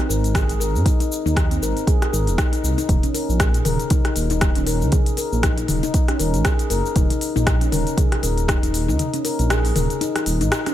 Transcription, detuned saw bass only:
0.09 0.44 G#1 medium
0.49 0.76 G#1 medium
0.75 0.83 G#2 loud
1.26 1.58 D#2 medium
1.62 1.73 G#1 loud
2.13 2.29 G#1 medium
2.27 2.36 D#1 medium
2.63 2.75 C2 medium
2.89 3.00 D#1 loud
3.29 3.61 A#1 medium
3.65 3.77 D#1 loud
4.16 4.51 D#1 medium
4.56 4.83 D#1 loud
4.81 4.90 D#2 loud
5.32 5.65 A#1 medium
5.69 5.80 D#1 loud
6.19 6.36 D#1 medium
6.34 6.43 A#1 loud
6.70 6.82 F#1 loud
6.96 7.07 D#1 loud
7.36 7.68 A#1 medium
7.72 7.83 D#1 loud
8.23 8.58 D#1 medium
8.63 8.90 D#1 medium
8.88 8.97 D#2 loud
9.39 9.72 A#1 medium
9.76 9.87 D#1 loud
10.26 10.42 D#1 medium
10.41 10.49 A#1 loud

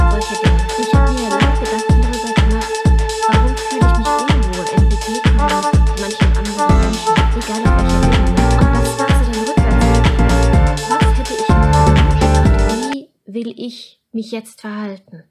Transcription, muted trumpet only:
0.00 0.12 F4 medium
0.93 1.08 C#4 medium
1.31 1.37 C#4 medium
1.41 1.50 C#4 medium
3.23 3.29 A4 medium
3.33 3.42 A4 medium
3.81 3.96 F4 medium
4.05 4.20 D4 loud
5.39 5.47 D4 loud
5.49 5.58 D4 medium
5.63 5.69 D4 medium
6.59 6.75 D4 medium
7.07 7.13 A4 medium
7.17 7.26 A4 medium
7.65 7.80 F4 medium
8.61 8.76 C#4 medium
8.99 9.05 C#4 medium
9.09 9.18 C#4 medium
10.91 10.97 A4 medium
11.01 11.10 A4 medium
11.49 11.64 F4 medium
11.73 11.88 D4 medium

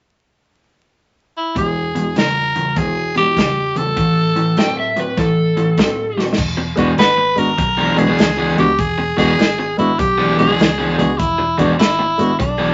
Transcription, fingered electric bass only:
6.38 6.75 E1 medium
6.78 6.97 E1 medium
6.98 7.35 G#1 medium
7.38 7.57 G#1 medium
7.58 7.95 B1 medium
7.98 8.17 B1 medium
8.19 8.56 C#2 medium
8.58 8.78 C#2 medium
8.79 9.16 E1 medium
9.18 9.38 E1 medium
9.39 9.76 G#1 medium
9.79 9.98 G#1 medium
9.99 10.36 B1 medium
10.39 10.58 B1 medium
10.59 10.96 C#2 medium
10.99 11.18 C#2 medium
11.20 11.57 E1 medium
11.59 11.78 E1 medium
11.79 12.17 G#1 loud
12.19 12.38 G#1 medium
12.40 12.73 B1 medium

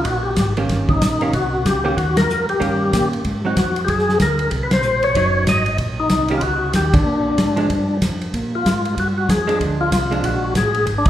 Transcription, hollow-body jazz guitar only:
0.57 0.99 D#3 medium
0.57 0.99 A#3 medium
0.57 0.99 C#4 medium
0.57 0.99 G4 medium
1.22 1.32 D#3 medium
1.22 1.32 A#3 medium
1.22 1.33 C#4 medium
1.22 1.33 G4 medium
1.84 1.95 D#3 medium
1.84 1.96 A#3 medium
1.84 1.96 C#4 medium
1.84 1.96 G4 medium
2.60 3.07 D#3 medium
2.60 3.08 A#3 medium
2.60 3.08 C#4 medium
2.60 3.08 G4 medium
3.45 3.55 F#3 medium
3.45 3.56 C4 soft
3.45 3.56 D#4 medium
5.16 5.63 F#3 medium
5.16 5.63 D#4 medium
6.30 6.41 D#3 medium
6.30 6.41 A#3 medium
6.30 6.42 C#4 medium
6.30 6.42 G4 medium
7.56 7.68 F3 medium
7.56 7.69 G#3 medium
7.56 7.69 D4 medium
9.47 9.89 F3 medium
9.47 9.89 G#3 medium
9.47 9.90 D4 medium
10.11 10.53 F3 soft
10.11 10.53 G#3 medium
10.11 10.53 D4 medium

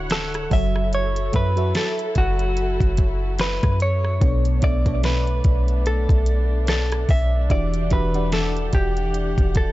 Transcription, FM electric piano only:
0.00 0.53 D3 medium
0.00 0.53 D4 medium
0.00 0.51 F#4 medium
0.00 0.52 C#5 medium
0.00 0.52 E5 medium
0.00 0.53 F#5 medium
0.50 1.19 F#3 medium
0.50 1.19 F#4 medium
0.50 1.20 A4 medium
0.50 1.20 C#5 medium
0.50 1.20 E5 medium
1.33 1.48 F#3 medium
1.33 1.48 F#4 medium
1.33 1.48 A4 medium
1.33 1.49 C#5 medium
1.33 1.49 E5 medium
1.56 2.56 F#3 medium
1.56 2.56 F#4 medium
1.56 2.56 A4 medium
1.56 2.57 C#5 medium
1.56 2.57 E5 medium
4.20 4.49 B2 medium
4.20 4.49 B3 medium
4.20 4.49 D4 medium
4.20 4.49 A4 medium
4.20 4.50 C#5 medium
4.61 4.77 B2 medium
4.61 4.77 B3 medium
4.61 4.77 D4 medium
4.61 4.77 A4 medium
4.61 4.77 E5 medium
4.85 5.85 B2 medium
4.85 5.85 B3 medium
4.85 5.85 D4 medium
4.85 5.85 A4 medium
4.85 4.92 C#5 medium
4.93 5.89 D5 medium
7.49 7.78 E3 medium
7.49 7.78 D4 medium
7.49 7.78 F#4 medium
7.49 7.78 G4 medium
7.49 7.78 E5 medium
7.90 8.05 E3 medium
7.90 8.06 D4 medium
7.90 8.06 F#4 medium
7.90 8.06 G4 medium
7.90 8.06 E5 medium
8.14 9.14 E3 medium
8.14 9.14 D4 medium
8.14 9.14 G4 medium
8.14 9.14 D5 medium
8.14 9.14 F#5 medium

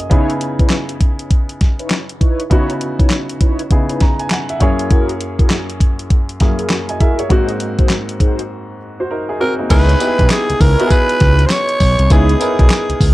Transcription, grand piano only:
0.00 0.11 F#2 medium
0.00 0.11 A#3 soft
0.00 0.11 C#4 soft
0.00 0.11 E4 medium
0.00 0.10 G#4 medium
0.00 0.12 D#5 medium
0.00 0.13 G#5 medium
0.00 0.12 A#5 medium
0.10 2.46 C#3 medium
0.10 2.46 B3 medium
0.10 2.47 D#4 medium
0.10 2.47 E4 medium
0.10 2.47 G#4 medium
2.50 3.68 C#3 medium
2.50 3.68 B3 medium
2.50 3.68 D#4 medium
2.50 3.69 E4 medium
2.50 3.69 F#4 medium
3.71 4.61 C#3 medium
3.71 4.61 B3 medium
3.71 4.61 D#4 medium
3.71 4.61 E4 medium
3.71 4.61 G#4 medium
4.02 4.19 A#5 medium
4.20 4.30 G#5 medium
4.31 4.48 F#5 medium
4.50 4.60 E5 medium
4.60 6.37 F#2 medium
4.60 6.37 A#3 medium
4.60 6.37 C#4 medium
4.60 6.38 E4 medium
4.60 6.38 G#4 medium
4.60 4.89 C#5 medium
6.41 7.31 F#2 medium
6.41 7.28 A#3 soft
6.41 7.31 C#4 medium
6.41 7.31 E4 medium
6.41 6.71 G#4 medium
6.89 7.00 D#5 medium
6.89 7.00 G#5 medium
7.01 7.19 A#4 medium
7.01 7.18 E5 medium
7.19 7.48 G#4 soft
7.19 7.48 C#5 medium
7.29 9.66 G#2 medium
7.29 8.77 A#3 medium
7.29 8.78 C4 medium
7.29 8.78 D#4 medium
7.29 8.78 F#4 medium
9.00 9.11 F#4 soft
9.00 9.10 C5 medium
9.11 9.28 D#4 medium
9.11 9.28 A#4 medium
9.29 9.40 D#4 medium
9.29 9.40 G#4 medium
9.40 9.58 C4 medium
9.40 9.58 F#4 medium
9.59 9.88 A#3 medium
9.59 9.68 D#4 medium
9.69 9.96 B3 medium
9.69 9.96 D#4 medium
9.69 9.96 E4 medium
9.69 9.96 G#4 medium
9.99 10.61 B3 medium
9.99 10.61 D#4 medium
9.99 10.62 E4 medium
9.99 10.09 G4 medium
10.07 10.65 G#4 medium
10.79 11.75 B3 medium
10.79 11.75 D#4 medium
10.79 11.75 E4 medium
10.79 10.85 F#4 medium
10.87 11.79 G#4 loud
12.10 12.36 B3 medium
12.10 12.36 D#4 medium
12.10 12.36 E4 medium
12.10 12.37 G#4 medium
12.40 13.13 B3 medium
12.40 13.13 D#4 medium
12.40 13.13 E4 medium
12.40 13.13 A#4 medium

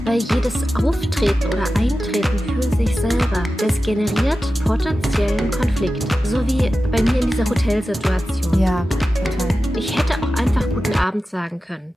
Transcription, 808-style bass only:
0.55 0.97 C#2 loud
1.03 1.12 E2 medium
1.17 2.05 G#1 medium
2.48 2.98 C#2 loud
2.97 3.05 G#1 medium
3.11 3.20 G#1 loud
3.21 3.29 F#2 medium
3.35 3.47 B1 loud
3.45 3.54 E2 medium
3.69 3.78 B1 medium
4.42 4.84 B1 medium
4.90 4.99 D#2 medium
5.04 5.92 F#1 medium
6.35 6.85 B1 loud
6.84 6.92 F#1 medium
6.97 7.25 F#1 loud
7.32 7.48 B1 loud
7.56 7.65 C#2 loud
8.29 8.71 C#2 loud
8.77 8.86 E2 medium
8.91 9.79 G#1 loud
10.22 10.64 C#2 loud
10.95 11.04 G#1 loud

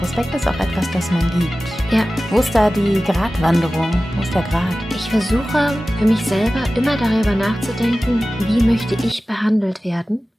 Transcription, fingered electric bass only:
0.00 0.30 E1 medium
0.43 0.58 E2 medium
0.62 1.08 E2 medium
1.21 1.67 B1 medium
1.78 2.25 A1 medium
2.37 2.53 A1 medium
2.56 3.03 A1 medium
3.14 3.30 E1 medium
3.34 3.80 E2 medium
3.93 4.39 B1 medium
4.51 4.67 A1 medium
4.71 5.17 A1 medium
5.30 5.37 F#1 medium
5.49 5.80 A1 medium
5.88 6.04 A1 medium
6.07 6.38 A1 medium
6.46 6.62 A1 medium
6.65 7.12 A1 medium
7.24 7.40 B1 medium
7.44 7.90 B1 medium
8.02 8.10 A1 medium
8.21 8.52 B1 medium
8.60 8.76 B1 medium
8.80 9.11 B1 medium

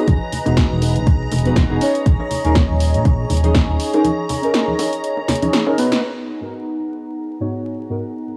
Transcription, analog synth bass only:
0.08 0.18 E1 loud
0.46 0.63 E1 loud
0.71 0.97 E1 loud
0.96 1.27 B1 medium
1.32 1.64 E1 medium
1.70 1.78 E1 loud
2.06 2.16 D#1 loud
2.45 2.62 D#1 loud
2.69 2.96 D#1 loud
2.94 3.25 A#1 medium
3.30 3.62 D#1 medium
3.69 3.77 D#1 loud

